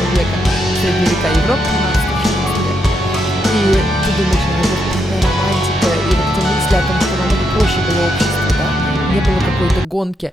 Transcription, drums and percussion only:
0.16 kick loud
0.16 ride medium
0.45 kick loud
0.45 crash loud
0.75 ride medium
1.06 snare loud
1.06 ride loud
1.34 kick loud
1.34 ride medium
1.64 ride loud
1.94 kick loud
1.94 ride medium
2.24 snare loud
2.24 ride medium
2.55 ride medium
2.85 kick loud
2.85 ride loud
3.14 ride medium
3.44 snare loud
3.44 ride loud
3.73 kick loud
3.73 ride medium
4.03 ride loud
4.33 kick loud
4.33 ride medium
4.63 snare loud
4.63 ride loud
4.93 ride medium
5.22 kick loud
5.22 ride loud
5.52 ride medium
5.82 snare loud
5.82 ride loud
6.11 kick loud
6.11 ride medium
6.41 ride loud
6.70 kick loud
6.70 ride medium
7.00 snare loud
7.00 ride loud
7.30 kick loud
7.30 ride medium
7.60 kick loud
7.60 ride loud
7.90 ride medium
8.20 snare loud
8.20 ride loud
8.50 kick loud
8.50 ride medium
8.80 high tom medium
8.95 high tom medium
9.25 kick medium
9.41 mid tom medium
9.70 kick loud

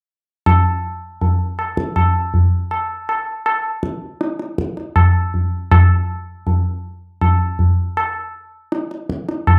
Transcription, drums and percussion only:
0.46 tabla na medium
0.46 tabla ge medium
1.21 tabla tin medium
1.21 tabla ge medium
1.59 tabla na soft
1.77 tabla ke soft
1.96 tabla na medium
1.96 tabla ge medium
2.34 tabla ge soft
2.71 tabla na medium
3.09 tabla na soft
3.46 tabla na medium
3.83 tabla ke medium
4.21 tabla te medium
4.39 tabla te soft
4.58 tabla ke soft
4.77 tabla te soft
4.96 tabla na medium
4.96 tabla ge medium
5.34 tabla ge soft
5.71 tabla na medium
5.71 tabla ge medium
6.47 tabla tin medium
6.47 tabla ge medium
7.21 tabla na medium
7.21 tabla ge medium
7.59 tabla ge soft
7.97 tabla na medium
8.72 tabla te medium
8.91 tabla te medium
9.09 tabla ke medium
9.29 tabla te soft
9.47 tabla na medium
9.47 tabla ge medium

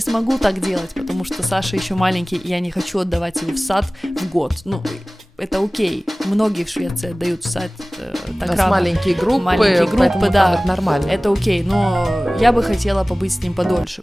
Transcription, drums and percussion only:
0.07 snare loud
0.29 snare medium
0.41 snare loud
0.41 hi-hat pedal medium
0.63 snare loud
0.76 snare loud
0.96 high tom loud
1.09 hi-hat pedal medium
1.09 high tom medium
1.31 snare medium
1.43 floor tom loud
1.64 floor tom medium
1.77 snare loud
1.77 hi-hat pedal medium
1.98 floor tom medium
2.10 snare medium
2.32 snare soft
2.45 hi-hat pedal medium
2.79 snare medium
3.14 kick medium
3.14 hi-hat pedal medium
3.36 snare loud
3.49 high tom loud
3.82 kick medium
3.82 hi-hat pedal medium
4.04 high tom medium
4.16 snare loud
4.50 kick medium
4.50 hi-hat pedal medium
4.72 floor tom loud
4.85 snare loud
5.06 snare soft
5.19 hi-hat pedal medium
5.52 snare loud
5.73 snare medium
5.86 snare soft
5.86 hi-hat pedal medium
6.08 snare loud
6.20 snare loud
6.43 snare soft
6.55 snare medium
6.55 hi-hat pedal medium
6.76 high tom loud
6.89 floor tom loud
7.11 floor tom medium
7.23 snare medium
7.23 hi-hat pedal medium
7.45 floor tom medium
7.58 snare medium
7.79 snare medium
7.92 snare medium
7.92 hi-hat pedal medium
8.14 snare loud
8.26 kick soft
8.26 ride medium
8.61 kick soft
8.61 hi-hat pedal medium
8.61 ride medium
8.72 snare soft
8.83 snare soft
8.95 kick soft
8.95 ride medium
9.17 snare soft
9.29 kick soft
9.29 hi-hat pedal soft
9.29 ride medium
9.51 kick medium
9.63 kick soft
9.63 ride medium
9.85 snare medium
9.98 kick soft
9.98 hi-hat pedal medium
9.98 ride medium
10.20 ride soft
10.32 kick soft
10.32 ride medium
10.44 snare soft
10.55 snare soft
10.66 kick soft
10.66 hi-hat pedal soft
10.66 ride medium
11.01 kick soft
11.01 ride medium
11.35 kick soft
11.35 hi-hat pedal medium
11.35 ride medium
11.58 ride soft
11.70 kick soft
11.70 ride medium
12.04 kick soft
12.04 hi-hat pedal medium
12.04 ride medium
12.39 kick soft
12.39 ride medium
12.60 snare soft
12.73 kick soft
12.73 hi-hat pedal medium
12.73 ride medium
12.94 ride soft
13.07 kick soft
13.07 ride medium
13.41 kick soft
13.41 hi-hat pedal medium
13.41 ride medium
13.64 ride soft
13.76 kick soft
13.76 ride medium

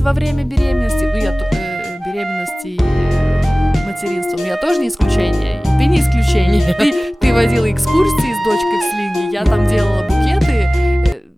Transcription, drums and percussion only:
0.26 closed hi-hat soft
0.57 kick loud
0.57 closed hi-hat medium
0.89 closed hi-hat soft
1.20 closed hi-hat soft
1.52 snare medium
1.52 closed hi-hat medium
1.84 closed hi-hat medium
2.79 kick loud
2.79 crash medium
3.11 closed hi-hat medium
3.42 snare soft
3.42 closed hi-hat medium
3.74 snare loud
3.74 closed hi-hat medium
4.06 closed hi-hat medium
4.38 closed hi-hat medium
4.69 closed hi-hat medium
5.01 kick loud
5.01 closed hi-hat medium
5.33 closed hi-hat soft
5.65 closed hi-hat soft
5.96 snare loud
5.96 closed hi-hat medium
6.28 closed hi-hat medium
6.60 closed hi-hat medium
6.92 closed hi-hat medium
7.23 kick loud
7.23 closed hi-hat medium
7.55 closed hi-hat medium
7.87 closed hi-hat medium
8.18 snare medium
8.18 closed hi-hat medium
8.50 closed hi-hat medium
8.82 closed hi-hat medium
9.14 closed hi-hat soft
9.46 kick loud
9.46 closed hi-hat medium
9.78 closed hi-hat medium
10.10 closed hi-hat medium
10.41 snare loud
10.41 closed hi-hat medium
10.73 closed hi-hat medium
11.06 kick medium
11.06 closed hi-hat medium

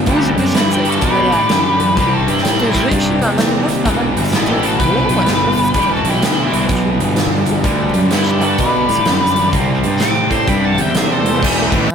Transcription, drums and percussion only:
0.06 kick loud
0.06 closed hi-hat medium
0.38 closed hi-hat medium
0.55 snare medium
0.55 closed hi-hat medium
0.85 closed hi-hat medium
1.01 kick loud
1.01 closed hi-hat medium
1.32 closed hi-hat medium
1.49 snare loud
1.49 closed hi-hat medium
1.80 closed hi-hat medium
1.97 kick loud
1.97 closed hi-hat medium
2.28 closed hi-hat medium
2.38 snare soft
2.45 snare medium
2.45 closed hi-hat medium
2.75 kick medium
2.75 closed hi-hat medium
2.91 kick loud
2.91 closed hi-hat medium
3.22 closed hi-hat medium
3.38 snare medium
3.38 closed hi-hat medium
3.68 closed hi-hat medium
3.86 kick loud
3.86 closed hi-hat medium
4.17 closed hi-hat medium
4.32 snare loud
4.32 closed hi-hat medium
4.63 closed hi-hat medium
4.80 kick loud
4.80 closed hi-hat medium
5.09 closed hi-hat medium
5.26 snare medium
5.26 closed hi-hat medium
5.58 closed hi-hat medium
5.74 kick loud
5.74 closed hi-hat medium
6.05 closed hi-hat medium
6.22 snare loud
6.22 closed hi-hat medium
6.54 closed hi-hat medium
6.69 kick loud
6.69 closed hi-hat medium
7.00 closed hi-hat medium
7.16 snare medium
7.16 closed hi-hat medium
7.46 closed hi-hat medium
7.64 kick loud
7.64 closed hi-hat medium
7.94 closed hi-hat medium
8.11 snare medium
8.11 closed hi-hat medium
8.41 closed hi-hat medium
8.58 kick loud
8.58 closed hi-hat medium
8.89 closed hi-hat medium
9.05 snare medium
9.05 closed hi-hat medium
9.36 closed hi-hat medium
9.53 kick loud
9.53 closed hi-hat medium
9.84 closed hi-hat medium
10.00 snare loud
10.00 closed hi-hat medium
10.31 kick medium
10.31 closed hi-hat medium
10.47 kick loud
10.47 closed hi-hat medium
10.78 closed hi-hat medium
10.95 snare medium
10.95 closed hi-hat medium
11.26 closed hi-hat medium
11.43 kick loud
11.43 crash loud
11.43 crash medium
11.72 kick loud
11.72 crash medium

